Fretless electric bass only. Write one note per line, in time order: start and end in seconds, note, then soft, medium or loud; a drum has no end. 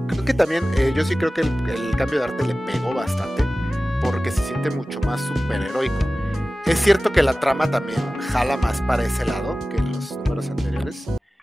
0.00 0.13 B2 medium
0.12 0.37 B1 medium
0.62 0.73 F#2 medium
0.78 0.91 B1 medium
0.94 1.19 F#2 medium
1.43 1.68 B1 medium
1.93 2.05 B1 medium
2.26 muted fretless electric bass stroke soft
2.41 2.54 B2 medium
2.74 2.87 B2 medium
3.07 3.20 F#2 medium
3.24 muted fretless electric bass stroke soft
3.40 3.53 B1 medium
3.56 4.05 A1 medium
4.05 4.30 F#2 medium
4.38 muted fretless electric bass stroke soft
4.55 4.80 C#3 medium
5.03 5.37 C#3 medium
5.36 5.61 C#2 loud
5.86 5.97 G#1 medium
6.01 6.14 C#2 medium
6.19 6.43 G#1 medium
6.68 6.92 C#2 medium
7.17 7.28 C#2 medium
7.50 muted fretless electric bass stroke soft
7.64 7.78 C#3 medium
7.97 8.10 C#3 medium
8.29 8.42 G#1 medium
8.63 8.76 C#2 medium
8.80 9.28 B1 medium
9.28 9.53 G#1 medium
9.61 muted fretless electric bass stroke soft
9.78 10.03 C#3 medium
10.26 10.59 C#3 medium
10.58 10.83 C#2 medium
11.08 11.18 G#1 medium